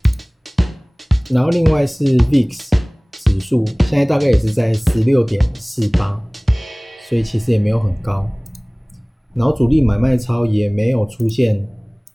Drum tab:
CC |----------------|----------------|----------------|x---------------|
HH |xx-xx--xxx-xx--x|xx-xx--xxx-xx--x|xx-xxx-xxx-xx--x|----------------|
SD |----o-------o---|----o-------o---|----o-------o---|----------------|
BD |o---o---o---o---|o---o---o---o---|o---o---o---o---|o---------------|

CC |----------------|
HH |----------------|
SD |----------------|
BD |----------------|